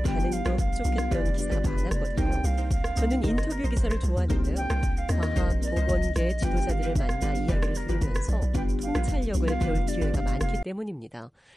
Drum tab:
SH |xxxxxxxxxxxxxxxx|xxxxxxxxxxxxxxxx|xxxxxxxxxxxxxxxx|xxxxxxxxxxxxxxxx|
SD |---r---r------r-|-----r---r---r--|---r--rr------r-|-----r---r---r--|
BD |o---o---o---o---|o---o---o---o---|o---o---o---o---|o---o---o---o---|

SH |xxxxxxxxxxxxxxxx|
SD |---r---r------r-|
BD |o---o---o---o---|